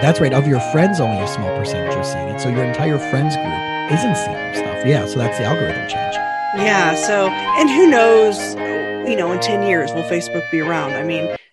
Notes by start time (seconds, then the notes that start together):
Already playing: G#2 C4 D#4 G#4 C5 D#5
0.32 D5 F5
0.54 A#2 D#5 G5
0.77 F5 G#5
0.99 D#5 G5
1.18 C#3 C#4 F4 G#4 C#5 F5
1.22 C#3
1.44 A#4 C#5
1.66 C5 D#5
1.85 C#4 F4 G#4 C#5
1.90 G#4
2.33 C#5 F5
2.52 A#3 D#4 G4 A#4
2.56 D#3 D#5
2.78 D#5 G5
3.00 D5 F5
3.23 D#5 G5
3.45 G5 A#5
3.87 C4 D#4 G#4 G#5
3.91 G#2 D#5
4.34 D5 F5
4.54 C4 D#4 G#4 D#5
4.59 C5
5.21 C4 D#4 G#4 D#5
5.26 C5
5.69 D5 F5
5.91 D#5 G5
6.14 F5 G#5
6.55 D#3 A#3 D#4 G4 D#5 G5
7.02 F5 G#5
7.25 G2 G5 A#5
7.47 G#5 C6
7.69 G5 A#5
7.88 C4 D#4 G#4 G#5
7.92 G#2 D#5
8.14 D#5 G5
8.37 D5 F5
8.56 C4 D#4 G#4 C5 D#5
9.06 G#4 C5
9.25 A#2 A#3 F4 A#4 D5
9.96 D#5
10.20 D5
10.61 C4 D#4 G#4
10.65 G#2 C5
10.88 D5
11.11 D#5
11.32 C3 F5